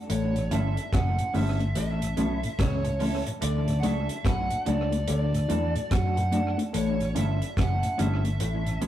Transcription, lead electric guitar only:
0.11 C#5
0.53 E5
0.94 F#5
1.36 E5
1.78 E5
2.60 C#5
3.44 D5
3.80 F#5
3.86 E5
4.27 F#5
4.69 D5
5.11 D5
5.93 F#5
6.76 C#5
7.18 E5
7.60 F#5
8.02 E5

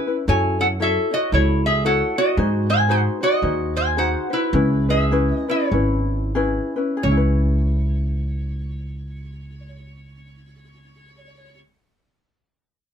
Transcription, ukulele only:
0.07 C#4 E4 B4
0.28 E4 F#4 A4 C#5
0.59 E4 F#4 C#5
0.80 E4 F#4 A4 C#5
1.11 E4 F#4 C#5
1.32 E4 F#4 A4 C#5
1.85 E4 F#4 A4 C#5
2.17 E4 F#4 C#5
2.37 D#4 F#4 G#4 C5
2.69 D#4 F#4 C5
2.89 D#4 F#4 G#4 C5
3.21 D#4 F#4 C5
3.42 D#4 F#4 G#4 C5
3.97 D#4 F#4 G#4 C5
4.30 D#4 F#4 C5
4.54 C#4 E4 G#4 B4
4.89 C#4 E4 B4
5.11 C#4 E4 G#4 B4
5.48 C#4 E4 B4
5.72 C#4 E4 G#4 B4
6.35 C#4 E4 G#4 B4
6.76 C#4 E4 B4
6.97 G#4
7.05 C#4
7.11 E4
7.17 B4

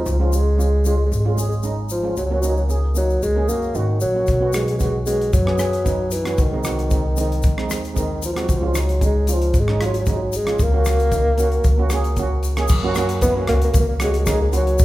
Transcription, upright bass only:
0.06 C#2
1.12 G#1
2.17 C#2
3.23 C#2
3.49 F#1
3.75 G#1
4.02 A#1
4.28 B1
5.33 F#2
6.38 C2
7.44 D#2
8.48 C#2
9.54 G#1
10.59 C#2
11.64 C#2
12.70 F#2
13.49 C#2
13.74 C#2
14.80 F#2

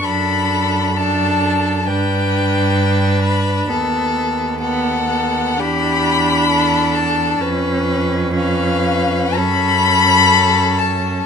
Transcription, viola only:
0.04 D4
0.97 D4
1.88 D4
3.69 B3
4.61 B3
5.09 B3
5.58 D4
7.40 C#4
8.34 C#4
9.35 C#4

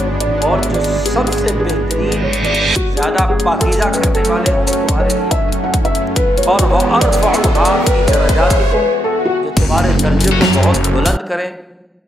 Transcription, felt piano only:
0.20 D5
0.53 E5
0.74 D5
1.06 G#4
1.27 G#4
1.59 G#4
1.91 B4
2.23 C#5
2.44 D5
2.76 F#4
2.97 G#4
3.30 G#4
3.61 A4
3.93 B4
4.15 A4
4.46 C#5
4.67 C#5
5.00 C#5
5.31 E5
5.64 F#5
5.85 E5
6.16 B4
6.37 C#5
6.70 C#5
7.01 D5
7.34 E5
7.55 D5
7.87 B4
8.08 C#5
8.40 C#5
8.72 B4
9.04 A4
9.25 F#4

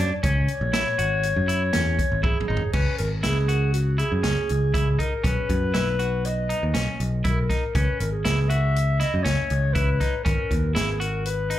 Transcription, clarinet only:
0.00 D5
0.24 C#5
2.23 G#4
2.73 B4
2.98 A#4
3.24 G#4
3.73 F#4
3.99 G#4
5.00 A#4
5.26 B4
6.25 D#5
7.26 A#4
7.75 B4
7.99 A#4
8.12 G#4
8.48 E5
9.00 D#5
9.23 C#5
9.73 B4
10.23 A#4
10.74 G#4
10.99 A#4
11.25 B4

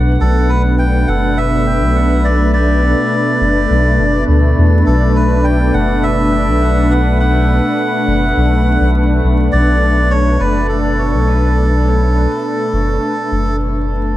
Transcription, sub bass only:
Already playing: B1
0.21 B1
1.08 F#1
1.81 B1
3.41 F#1
3.70 B1
3.99 F#1
4.28 D2
4.58 E2
4.87 B1
5.74 F#1
6.47 B1
8.07 F#1
8.37 B1
8.80 B1
9.24 B1
9.53 B1
10.40 F#1
11.13 B1
12.73 F#1
13.32 F#1

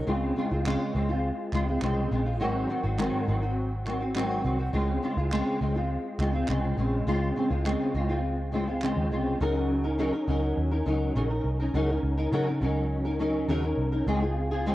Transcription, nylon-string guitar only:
0.07 C#3 G#3 C4 F4
0.36 C#3 G#3 C4 F4
0.51 G#3 C4 F4
0.65 C#3 G#3 C4 F4
0.94 C#3 G#3 C4 F4
1.09 G#3 C4 F4
1.53 C#3 G#3 C4 F4
1.68 G#3 C4 F4
1.82 C#3 G#3 C4 F4
2.11 C#3 G#3 C4 F4
2.25 G#3 C4 F4
2.40 G#2 D#3 F#3 C4 F#4
2.69 D#3 F#3 C4 F#4
2.83 F#3 C4 F#4
2.98 G#2 D#3 F#3 C4 F#4
3.27 D#3 F#3 C4 F#4
3.42 F#3 C4 F#4
3.86 D#3 F#3 C4 F#4
4.00 F#3 C4 F#4
4.15 G#2 D#3 F#3 C4 F#4
4.44 D#3 F#3 C4 F#4
4.59 F#3 C4 F#4
4.73 C#3 G#3 C4 F4
5.02 C#3 G#3 C4 F4
5.17 G#3 C4 F4
5.32 C#3 G#3 C4 F4
5.61 C#3 G#3 C4 F4
5.75 G#3 C4 F4
6.19 C#3 G#3 C4 F4
6.34 G#3 C4 F4
6.49 C#3 G#3 C4 F4
6.77 C#3 G#3 C4 F4
7.07 C#3 G#3 C4 F4
7.36 C#3 G#3 C4 F4
7.50 G#3 C4 F4
7.65 C#3 G#3 C4 F4
7.94 C#3 G#3 C4 F4
8.09 G#3 C4 F4
8.52 C#3 G#3 C4 F4
8.67 G#3 C4 F4
8.82 C#3 G#3 C4 F4
9.11 C#3 G#3 C4 F4
9.40 C#3 F#3 C#4 D#4 A#4
9.84 C#4 D#4 A#4
9.98 C#3 F#3 C#4 D#4 A#4
10.13 C#4 D#4 A#4
10.28 F#3 C#4 D#4 A#4
10.71 C#4 D#4 A#4
10.86 F#3 C#4 D#4 A#4
11.16 C#3 F#3 C#4 D#4 A#4
11.29 C#4 D#4 A#4
11.59 C#4 D#4 A#4
11.74 C#3 F#3 C#4 D#4 A#4
11.89 C#4 D#4 A#4
12.17 C#4 D#4 A#4
12.32 C#3 F#3 C#4 D#4 A#4
12.47 C#4 D#4 A#4
12.61 F#3 C#4 D#4 A#4
13.05 C#4 D#4 A#4
13.19 F#3 C#4 D#4 A#4
13.48 C#3 F#3 C#4 D#4 A#4
13.63 C#4 D#4 A#4
13.92 C#4 D#4 A#4
14.07 C#3 G#3 C4 F4 G#4
14.21 C4 F4 G#4
14.51 C4 F4 G#4
14.66 C#3 G#3 C4 F4 G#4

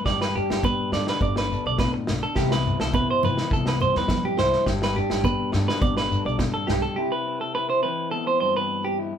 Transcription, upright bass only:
0.05 G1
0.50 G1
0.92 G2
1.21 G1
1.66 B1
2.08 B1
2.36 C2
2.80 C2
3.23 C3
3.51 C2
3.96 E2
4.38 C2
4.66 G1
5.11 G1
5.54 G2
5.81 G1
6.25 B1
6.69 B1

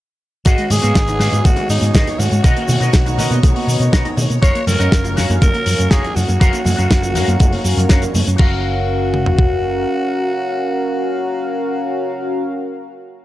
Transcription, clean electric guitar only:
0.45 F#4 G#4 B4 D#5
0.82 F#4 G#4 B4 F5
1.07 muted clean electric guitar stroke
1.19 F#4 G#4 B4 F5
1.57 muted clean electric guitar stroke
1.81 muted clean electric guitar stroke
1.93 F#4 G#4 B4 D#5
2.19 muted clean electric guitar stroke
2.43 F#4 A#4 B4 D#5
2.81 F#4 A#4 B4 D#5
3.06 muted clean electric guitar stroke
3.18 F#4 A#4 B4 D#5
3.56 muted clean electric guitar stroke
3.80 muted clean electric guitar stroke
3.92 F#4 A#4 B4 D#5
4.17 muted clean electric guitar stroke
4.41 F#4 A#4 C#5 F5
4.79 F#4 A#4 C#5 D#5
5.04 muted clean electric guitar stroke
5.16 F#4 A#4 C#5 F5
5.54 muted clean electric guitar stroke
5.79 muted clean electric guitar stroke
5.90 F#4 A#4 C#5 F5
6.17 muted clean electric guitar stroke
6.40 F#4 A#4 C#5 F5
6.77 F#4 A#4 C#5 F5
7.02 muted clean electric guitar stroke
7.14 F#4 A#4 C#5 F5
7.52 muted clean electric guitar stroke
7.76 muted clean electric guitar stroke
7.89 F#4 A#4 C#5 F5
8.13 muted clean electric guitar stroke
8.36 F#4 A#4
8.41 F5

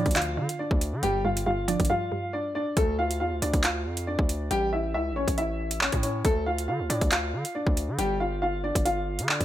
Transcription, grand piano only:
Already playing: D4 D5
0.16 F4 F5
0.59 D4 D5
1.03 G3 G4
1.25 F4 F5
1.46 F4 F5
1.68 D4 D5
1.90 F4 F5
2.33 D4 D5
2.55 D4 D5
2.77 A3 A4
2.99 F4 F5
3.20 F4 F5
3.42 D4 D5
3.64 F4 F5
4.07 D4 D5
4.51 G3 G4
4.73 E4 E5
4.94 E4 E5
5.16 C#4 C#5
5.38 E4 E5
5.81 C#4 C#5
6.03 C#4 C#5
6.25 A3 A4
6.46 F4 F5
6.68 F4 F5
6.90 D4 D5
7.12 F4 F5
7.55 D4 D5
7.98 G3 G4
8.20 F4 F5
8.42 F4 F5
8.64 D4 D5
8.85 F4 F5
9.29 D4 D5

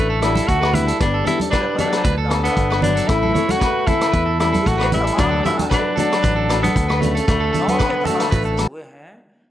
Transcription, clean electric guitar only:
0.10 A4
0.35 A4
0.61 B4
0.87 A4
1.14 A4
1.25 A4
1.51 B4
1.78 A4
2.04 B4
2.18 A4
2.44 A4
2.71 B4
2.96 A4
3.23 A4
3.34 C#5
3.60 B4
3.86 A4
4.12 B4
4.26 A4
4.53 A4
4.78 B4
5.04 A4
5.31 A4
5.43 A4
5.70 B4
5.96 A4
6.22 B4
6.36 A4
6.62 A4
6.88 B4
7.15 A4
7.40 A4
7.53 A4
7.79 B4
8.06 A4
8.31 B4
8.45 A4

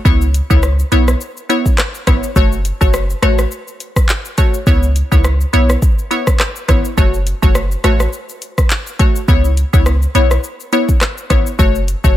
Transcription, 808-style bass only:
0.05 C#2
0.51 C#2
0.92 B1
2.07 G#1
2.36 F#1
2.81 F#1
3.23 A1
4.67 C#2
5.12 C#2
5.53 B1
6.69 G#1
6.98 F#1
7.43 F#1
7.84 A1
9.28 C#2
9.74 C#2
10.15 B1
11.30 G#1
11.59 F#1
12.04 F#1

